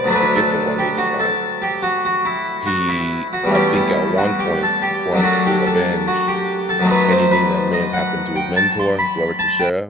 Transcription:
Already playing: D5
0.04 D2 F#3
0.08 A3 D4
0.15 B4
0.36 A4
0.78 G4
0.98 F#4
1.19 A4
1.62 G4
1.83 F#4
2.05 F#4
2.25 E4
2.66 F#4
2.89 E4
3.33 F#4
3.44 E2 G3
3.48 A3 C#4
3.54 G4
3.75 E4
4.18 F#4
4.39 G4
4.63 A4
4.82 G4
5.13 F#2 F#3
5.17 A3 D4
5.24 F#4
5.46 G4
5.67 A4
6.08 F#4
6.28 G4
6.69 A4
6.80 F#2 F#3
6.84 A3 D#4
6.91 B4
7.11 C5
7.31 B4
7.73 D#5
7.93 F#5
8.36 G5
8.56 A5
8.79 C6
8.99 B5
9.39 A5
9.60 G5

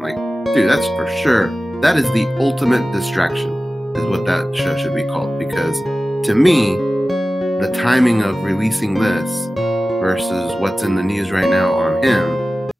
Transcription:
Already playing: A#2 F4 D#5
0.17 A#3
0.46 C#5
0.77 F2 A#4
1.41 A#3 A#4
1.73 F4
2.04 C3 C5
2.37 F4
2.66 G#3 A#4
2.99 F4
3.30 C3 G#4
3.95 A#2 C5
4.27 C3
4.59 C#3 C#5
4.92 F4
5.22 G#3
5.53 A#4
5.85 C#3 G#4
6.46 G#3 C5
6.79 C#4
7.09 F#3 C#5
7.41 F#4
7.71 A#3
8.03 C5
8.33 C#3 A#4
8.96 A#3 C5
9.56 A#2 A#3 F4 C#5
9.90 F4
10.19 A#3
10.49 A#4
10.82 F2 F4
11.43 A#3 C#5
11.76 F4
12.07 C3 G#3 F4 C5
12.39 F4

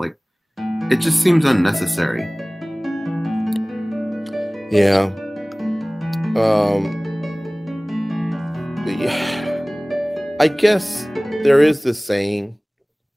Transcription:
0.57 A2
0.81 E3
1.04 C#4
1.28 E4
1.52 C#5
1.74 E5
1.97 C#5
2.19 E5
2.39 C#5
2.61 E4
2.84 C#4
3.05 E3
3.25 A2
3.47 A3
3.69 B3
3.91 D4
4.12 B4
4.33 D5
4.54 B4
4.74 D5
4.95 B4
5.17 D4
5.36 B3
5.59 A3
5.81 E2
6.01 E3
6.24 A3
6.45 C#4
6.64 A4
6.85 C#5
7.04 A4
7.23 C#5
7.45 A4
7.67 C#4
7.89 A3
8.10 E3
8.32 E2
8.54 B2
8.77 G#3
8.99 D4
9.21 G#4
9.46 D5
9.67 G#4
9.90 D5
10.16 G#4
10.43 D4
10.70 G#3
10.95 B2
11.15 A2 A4
11.25 B4
11.32 A4
11.40 A3
11.62 E3

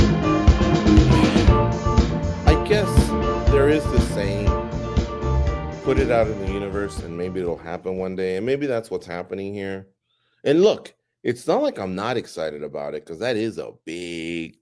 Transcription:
Already playing: G#3 C4 F4
0.09 muted clean electric guitar stroke, high conga
0.22 G#1 D#4 F4 D5, open hi-hat
0.34 muted clean electric guitar stroke
0.47 muted clean electric guitar stroke, kick, snare, muted conga
0.58 G#2 D#4 F4 C5, snare
0.72 muted clean electric guitar stroke, snare, muted conga, high conga
0.83 G#2, muted clean electric guitar stroke, snare
0.97 C2, muted clean electric guitar stroke, kick, snare, muted conga
1.10 G#1 D#4 F4 C5, snare
1.22 D#4 F4 C5, snare, low conga
1.35 G1, muted clean electric guitar stroke, snare
1.46 A#1 A3 A#3 D4 F4 A4, kick, closed hi-hat, muted conga, low conga
1.50 D5
1.60 muted clean electric guitar stroke
1.71 muted clean electric guitar stroke, open hi-hat, muted conga, high conga
1.84 A#2 F4 A4 D5
1.96 muted clean electric guitar stroke, kick, snare, closed hi-hat, muted conga, high conga
2.09 muted clean electric guitar stroke, high conga, low conga
2.22 F2, open hi-hat, muted conga
2.34 muted clean electric guitar stroke
2.45 F4 A4 D5, kick, closed hi-hat, muted conga
2.58 muted clean electric guitar stroke
2.71 A#1, muted clean electric guitar stroke, open hi-hat, muted conga, high conga
2.83 F4 A4 D5
2.96 D2, muted clean electric guitar stroke, kick, snare, closed hi-hat, muted conga
3.09 F4 A4 D5
3.21 A1 F4 A4 D5, open hi-hat, muted conga, low conga
3.35 muted clean electric guitar stroke
3.46 A#1 F4 A4 D5, kick, closed hi-hat, muted conga, low conga
3.59 muted clean electric guitar stroke
3.72 muted clean electric guitar stroke, open hi-hat, muted conga, high conga
3.84 A#2 F4 A4 D5
3.96 muted clean electric guitar stroke, kick, snare, closed hi-hat, muted conga, high conga
4.09 muted clean electric guitar stroke, high conga, low conga
4.22 A#1, open hi-hat, muted conga
4.33 muted clean electric guitar stroke
4.45 F4 A4 D5, kick, closed hi-hat
4.58 muted clean electric guitar stroke
4.71 A#1, muted clean electric guitar stroke, open hi-hat, high conga
4.83 F4 A4 D5
4.96 A#2, muted clean electric guitar stroke, kick, snare, closed hi-hat, muted conga
5.08 F4 A4 D5
5.21 C2 F4 A4 D5, open hi-hat, low conga
5.34 D2, muted clean electric guitar stroke
5.46 D#2 D#3 G4 A#4 D5, kick, closed hi-hat, low conga
5.59 muted clean electric guitar stroke
5.71 muted clean electric guitar stroke, open hi-hat, muted conga, high conga
5.84 D#3 G4 A#4 D5
5.96 muted clean electric guitar stroke, kick, snare, closed hi-hat, high conga
6.09 muted clean electric guitar stroke, high conga, low conga
6.22 A#2, open hi-hat, muted conga
6.34 muted clean electric guitar stroke
6.47 G4 A#4 D5, kick, closed hi-hat
6.61 muted clean electric guitar stroke
6.72 D#2, muted clean electric guitar stroke, open hi-hat, muted conga, high conga
6.85 G4 A#4 D5
6.97 G2, muted clean electric guitar stroke, kick, snare, closed hi-hat
7.10 G4 A#4 D5
7.22 F1 G4 A#4 D5, open hi-hat, low conga
7.35 muted clean electric guitar stroke
7.46 G#1 G#3 C4 F4 G#4 C5, kick, closed hi-hat, muted conga, low conga
7.59 muted clean electric guitar stroke
7.72 muted clean electric guitar stroke, open hi-hat, muted conga, high conga
7.84 G#2 F4 G#4 C5
7.97 muted clean electric guitar stroke, kick, snare, closed hi-hat, muted conga, high conga
8.08 muted clean electric guitar stroke, high conga, low conga
8.23 G#1, open hi-hat, muted conga
8.33 muted clean electric guitar stroke
8.46 F4 G#4 C5, kick, closed hi-hat
8.59 muted clean electric guitar stroke
8.72 G#1, muted clean electric guitar stroke, open hi-hat, high conga
8.86 F4 G#4 C5
8.97 G#2, muted clean electric guitar stroke, kick, snare, muted conga
9.10 muted clean electric guitar stroke, high tom
9.21 C2 F4 G#4 C5, mid tom, muted conga, low conga
9.35 G1, muted clean electric guitar stroke, floor tom

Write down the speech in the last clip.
yeah. I guess there is this saying put it out in the universe and maybe it'll happen one day. And maybe that's what's happening here. And look, it's not like I'm not excited about it because that is a big